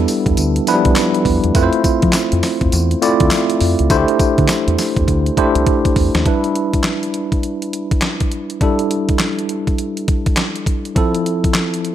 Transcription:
Already playing: tine electric piano G3 B3 D4 E4 A4 B4
0.08 open hi-hat, tambourine
0.26 fingered electric bass E2, kick, closed hi-hat
0.37 fingered electric bass D2, closed hi-hat, tambourine
0.56 closed hi-hat
0.67 tine electric piano F3 B3 D4 E4 B4, closed hi-hat, tambourine
0.74 tine electric piano G3
0.85 fingered electric bass B1, kick, closed hi-hat
0.96 snare, clap, closed hi-hat, tambourine
1.15 closed hi-hat
1.25 fingered electric bass E2, kick, open hi-hat
1.44 fingered electric bass E2, closed hi-hat
1.55 fingered electric bass F2, tine electric piano A3 C4 E4 F4 B4, kick, closed hi-hat, tambourine
1.63 tine electric piano C5
1.73 closed hi-hat
1.84 muted fingered electric bass stroke, kick, closed hi-hat, tambourine
2.02 fingered electric bass F3, kick, closed hi-hat
2.13 snare, clap, closed hi-hat, tambourine
2.32 fingered electric bass F2, closed hi-hat
2.43 snare, open hi-hat, tambourine
2.61 fingered electric bass F2, kick, closed hi-hat
2.72 fingered electric bass E2, closed hi-hat, tambourine
2.91 closed hi-hat
3.02 tine electric piano A3 C4 E4 F4 D5, closed hi-hat, tambourine
3.20 fingered electric bass D2, kick, closed hi-hat
3.31 snare, clap, closed hi-hat, tambourine
3.50 closed hi-hat
3.61 fingered electric bass F2, open hi-hat
3.79 fingered electric bass C#2, closed hi-hat
3.90 fingered electric bass D2, tine electric piano A3 D4 E4 F#4 C5, kick, closed hi-hat, tambourine
3.97 tine electric piano G4
4.08 closed hi-hat
4.19 muted fingered electric bass stroke, kick, closed hi-hat, tambourine
4.38 fingered electric bass D3, kick, closed hi-hat
4.48 snare, clap, closed hi-hat, tambourine
4.68 fingered electric bass E2, closed hi-hat
4.78 snare, open hi-hat, tambourine
4.97 fingered electric bass E2, kick, closed hi-hat
5.08 fingered electric bass D2, kick, closed hi-hat
5.26 closed hi-hat
5.37 tine electric piano A3 D4 E4 G4 C5, kick, closed hi-hat
5.55 fingered electric bass C2, closed hi-hat
5.66 kick, closed hi-hat
5.85 kick, closed hi-hat
5.96 fingered electric bass E2, kick, open hi-hat
6.15 fingered electric bass D#2, snare, closed hi-hat
6.25 tine electric piano G3 D4 E4 B4, kick, closed hi-hat
6.44 closed hi-hat
6.55 closed hi-hat
6.73 kick, closed hi-hat
6.84 snare, clap, closed hi-hat
7.03 closed hi-hat
7.14 closed hi-hat
7.32 kick, closed hi-hat
7.43 closed hi-hat
7.62 closed hi-hat
7.73 closed hi-hat
7.91 kick, closed hi-hat
8.02 snare, clap, closed hi-hat
8.20 kick, closed hi-hat
8.32 closed hi-hat
8.50 closed hi-hat
8.61 tine electric piano G3 D4 E4 A4, kick, closed hi-hat
8.79 closed hi-hat
8.91 closed hi-hat
9.09 kick, closed hi-hat
9.19 snare, clap, closed hi-hat
9.39 closed hi-hat
9.49 closed hi-hat
9.67 kick, closed hi-hat
9.78 closed hi-hat
9.97 closed hi-hat
10.08 kick, closed hi-hat
10.26 kick, closed hi-hat
10.37 snare, clap, closed hi-hat
10.56 closed hi-hat
10.66 kick, closed hi-hat
10.85 closed hi-hat
10.95 tine electric piano F3 C4 E4 A4, kick, closed hi-hat
11.15 closed hi-hat
11.26 closed hi-hat
11.44 kick, closed hi-hat
11.54 snare, clap, closed hi-hat
11.74 closed hi-hat
11.85 closed hi-hat

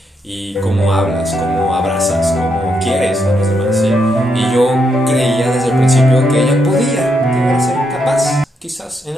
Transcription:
0.55 cello G2, lute G2, flute B4
0.80 lute D4 G4 B4, flute D5
1.06 lute E2, cello E2, flute E5
1.32 lute D4 G4 B4, flute F#5
1.57 lute F#2, cello F#2, flute G5
1.83 lute D4 G4 B4, flute D5
2.09 lute E2, cello E2, flute E5
2.35 lute E4 G4 B4, flute F#5
2.50 flute G5
2.61 lute F#2, cello F#2, flute F#5
2.86 lute E4 G4 B4, flute E5
3.12 lute G2, cello G2, flute D5
3.26 flute C5
3.38 lute E4 G4 B4, flute B4
3.64 lute A2, cello A2, flute C5
3.90 lute E4 G4 C5, flute D5
4.15 cello B2, lute B2, flute E5
4.41 lute E4 G4 C5, flute F#5
4.66 lute C3, cello C3, flute G5
4.92 lute E4 G4 C5, flute D5
5.18 lute B2, cello B2, flute E5
5.44 lute D4 G4 B4, flute F#5
5.57 flute G5
5.70 lute C3, cello C3, flute F#5
5.96 lute D4 G4 B4, flute E5
6.21 cello D3, lute D3, flute D5
6.35 flute C5
6.47 lute D4 G4 B4, flute B4
6.72 cello C#3, lute C#3, flute C#5
6.97 lute E4 G4 A4, flute E5
7.23 lute B2, cello B2, flute F#5
7.49 lute E4 G4 A4, flute G5
7.74 lute C#3, cello C#3, flute A5
7.99 lute E4 G4 A4, flute E5
8.25 lute D3, cello D3, flute F#5

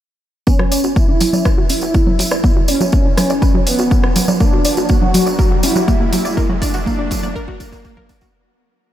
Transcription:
0.47 synth pluck B3, supersaw synth C#4, kick, tambourine, riser
0.59 analog synth bass B1, synth pluck F#4, cross-stick, low conga
0.72 synth pluck D5, open hi-hat, tambourine
0.84 analog synth bass B1, synth pluck F#4, tambourine
0.96 synth pluck B3, supersaw synth E4, kick, tambourine
1.09 synth pluck D4
1.20 analog synth bass B1, synth pluck F#3, open hi-hat, tambourine
1.33 analog synth bass B1, synth pluck D5, tambourine, low conga
1.45 synth pluck B4, kick, cross-stick, tambourine
1.58 analog synth bass B1, synth pluck F#4
1.69 synth pluck C#4, supersaw synth E4, open hi-hat, tambourine
1.81 analog synth bass B1, synth pluck F#4, tambourine
1.94 synth pluck B3, kick, tambourine
2.07 synth pluck B3, low conga
2.19 analog synth bass B1, synth pluck F#3, open hi-hat, tambourine
2.31 analog synth bass B1, synth pluck D5, cross-stick, tambourine
2.44 synth pluck B3, kick, tambourine
2.56 analog synth bass B1, synth pluck F#4
2.68 supersaw synth C#4, synth pluck D5, open hi-hat, tambourine
2.81 analog synth bass B1, synth pluck F#4, tambourine, low conga
2.92 synth pluck B3, kick, tambourine
3.05 synth pluck D4
3.18 analog synth bass B1, synth pluck F#3, cross-stick, open hi-hat, tambourine
3.30 analog synth bass B1, synth pluck D5, tambourine
3.42 synth pluck B4, kick, tambourine
3.54 analog synth bass B1, synth pluck F#4, low conga
3.67 supersaw synth B3, synth pluck C#4, open hi-hat, tambourine
3.79 analog synth bass B1, synth pluck F#4, tambourine
3.91 synth pluck B3, kick, tambourine
4.04 synth pluck B3, cross-stick
4.16 analog synth bass B1, synth pluck F#3, open hi-hat, tambourine
4.28 analog synth bass B1, synth pluck D5, tambourine, low conga
4.40 synth pluck A#3, supersaw synth D4, kick, tambourine
4.53 analog synth bass G1, synth pluck F#4
4.65 synth pluck D5, open hi-hat, tambourine
4.77 analog synth bass G1, synth pluck F#4, tambourine
4.89 synth pluck A#3, supersaw synth F#4, kick, tambourine
5.02 synth pluck D4, low conga
5.14 analog synth bass G1, synth pluck F#3, open hi-hat, tambourine
5.27 analog synth bass G1, synth pluck D5, tambourine
5.39 synth pluck A#4, kick, tambourine
5.51 synth pluck F#4
5.63 synth pluck C#4, supersaw synth E4, open hi-hat, tambourine
5.76 analog synth bass G1, synth pluck F#4, tambourine, low conga
5.88 synth pluck A#3, kick, tambourine
6.00 synth pluck A#3
6.13 analog synth bass G1, synth pluck F#3, open hi-hat, tambourine
6.25 analog synth bass G1, synth pluck D5, tambourine
6.37 synth pluck A#3, kick, tambourine
6.49 analog synth bass G1, synth pluck F#4, low conga
6.62 supersaw synth D4, synth pluck D5, kick, open hi-hat, tambourine
6.74 analog synth bass G1, synth pluck F#4, tambourine
6.86 synth pluck A#3, kick, tambourine
6.99 synth pluck D4
7.11 analog synth bass G1, synth pluck F#3, kick, open hi-hat, tambourine
7.23 analog synth bass G1, synth pluck D5, tambourine, low conga
7.36 synth pluck A#4, kick, tambourine
7.48 synth pluck F#4, kick
7.60 supersaw synth A#3, synth pluck D4, kick, open hi-hat, tambourine
7.72 analog synth bass D2, synth pluck A#3, kick, tambourine
7.85 synth pluck A#3, kick, tambourine
7.97 synth pluck A#4, kick, low conga
8.09 analog synth bass G1, synth pluck D4, kick, open hi-hat, tambourine
8.21 synth pluck F#4, kick, tambourine

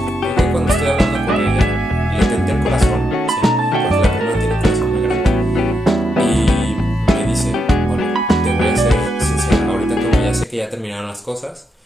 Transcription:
Already playing: fingered electric bass F#1, reed electric piano B3 C#4 E4 G4, horn section C#5 A5 C#6, electric slide guitar A5
0.07 muted clean electric guitar stroke
0.23 clean electric guitar B3 C#4 G4
0.37 fingered electric bass E1, clean electric guitar F#3 B3 D4 G#4, reed electric piano G#3 B3 D4 F#4, horn section D5 F#5 G#5, kick, closed hi-hat
0.54 muted clean electric guitar stroke
0.67 clean electric guitar F#3 B3 D4 G#4, electric slide guitar E5, kick, snare
0.83 electric slide guitar G5, muted clean electric guitar stroke
0.98 fingered electric bass B1, reed electric piano G#3 B3 D4 E4, electric slide guitar E5, muted clean electric guitar stroke, kick, snare, closed hi-hat
1.15 electric slide guitar G5
1.28 clean electric guitar F#3 B3 D4 G#4, reed electric piano G#3 B3 D4 F#4, electric slide guitar E5
1.45 fingered electric bass G#1, electric slide guitar G5, muted clean electric guitar stroke
1.59 clean electric guitar F#3 B3 D4 G#4, electric slide guitar E5, kick, closed hi-hat
1.76 muted clean electric guitar stroke
1.90 fingered electric bass E1, muted clean electric guitar stroke
2.19 clean electric guitar F#3 B3 D4 G#4, reed electric piano G#3 B3 D4 F#4, kick, snare, closed hi-hat
2.36 fingered electric bass F#2, muted clean electric guitar stroke
2.50 fingered electric bass C#2, muted clean electric guitar stroke
2.66 fingered electric bass B1, clean electric guitar B3 D4 G#4, snare
2.80 fingered electric bass B1, clean electric guitar D#3 A3 C#4 F#4, reed electric piano A3 C#4 D#4 F#4, horn section C#5 D#5 A5, kick, closed hi-hat
2.97 muted clean electric guitar stroke
3.11 clean electric guitar D#3 A3 C#4 F#4
3.28 electric slide guitar B5, muted clean electric guitar stroke
3.43 fingered electric bass B2, reed electric piano A3 C#4 D#4 A4, electric slide guitar A#5, muted clean electric guitar stroke, snare, closed hi-hat
3.59 electric slide guitar A5
3.72 clean electric guitar D#3 A3 C#4 F#4, reed electric piano A3 C#4 D#4 F#4, electric slide guitar G5
3.89 fingered electric bass F#2, electric slide guitar D5, muted clean electric guitar stroke, snare
4.04 clean electric guitar D#3 A3 C#4 F#4, electric slide guitar B4, kick, closed hi-hat
4.20 electric slide guitar A#4, muted clean electric guitar stroke
4.34 fingered electric bass A1, electric slide guitar A4, muted clean electric guitar stroke
4.51 electric slide guitar G4
4.63 clean electric guitar D#3 A3 C#4 F#4, reed electric piano A3 C#4 D#4 F#4, electric slide guitar F#4, kick, snare, closed hi-hat
4.80 fingered electric bass B1, muted clean electric guitar stroke
4.95 muted clean electric guitar stroke
5.11 clean electric guitar A3 C#4 F#4, snare
5.25 fingered electric bass A1, clean electric guitar E3 B3 C#4 G4, reed electric piano G3 B3 C#4 E4, horn section A5 B5, kick, closed hi-hat
5.42 muted clean electric guitar stroke
5.55 clean electric guitar E3 B3 C#4 G4
5.72 muted clean electric guitar stroke
5.86 fingered electric bass E2, reed electric piano G3 B3 C#4 E4, muted clean electric guitar stroke, snare, closed hi-hat
6.16 clean electric guitar E3 B3 C#4 G4, reed electric piano G3 B3 C#4 E4
6.33 fingered electric bass C#2, muted clean electric guitar stroke, snare
6.47 clean electric guitar E3 B3 C#4 G4, kick, closed hi-hat
6.64 muted clean electric guitar stroke
6.78 fingered electric bass A1, muted clean electric guitar stroke
7.08 clean electric guitar E3 B3 C#4 G4, reed electric piano G3 B3 C#4 E4, kick, snare, closed hi-hat
7.25 fingered electric bass B1, muted clean electric guitar stroke
7.39 muted clean electric guitar stroke
7.54 clean electric guitar B3 C#4 G4
7.68 fingered electric bass E1, clean electric guitar F#3 B3 D4 G#4, reed electric piano G#3 B3 D4 F#4, horn section D5 F#5 G#5, kick, closed hi-hat
7.85 muted clean electric guitar stroke
7.98 clean electric guitar F#3 B3 D4 G#4
8.15 electric slide guitar B5, muted clean electric guitar stroke
8.29 fingered electric bass E2, reed electric piano G#3 B3 D4 F#4, electric slide guitar B5, muted clean electric guitar stroke, snare, closed hi-hat
8.47 electric slide guitar G5
8.60 clean electric guitar F#3 B3 D4 G#4, reed electric piano G#3 B3 D4 F#4, electric slide guitar G5
8.76 fingered electric bass B1, electric slide guitar D5, muted clean electric guitar stroke, snare
8.90 clean electric guitar F#3 B3 D4 G#4, electric slide guitar B4, kick, closed hi-hat
9.06 electric slide guitar B4, muted clean electric guitar stroke
9.21 fingered electric bass D2, electric slide guitar G4, muted clean electric guitar stroke
9.39 electric slide guitar G4
9.50 clean electric guitar F#3 B3 D4 G#4, reed electric piano G#3 B3 D4 F#4, electric slide guitar E4, kick, snare, closed hi-hat
9.67 fingered electric bass A#1, muted clean electric guitar stroke
9.82 muted clean electric guitar stroke
9.97 clean electric guitar B3 D4 G#4, snare
10.12 fingered electric bass B1, clean electric guitar F#3 C#4 D#4 A4, reed electric piano A3 C#4 D#4 F#4, horn section C#5 D#5 F#5, kick, closed hi-hat
10.28 muted clean electric guitar stroke

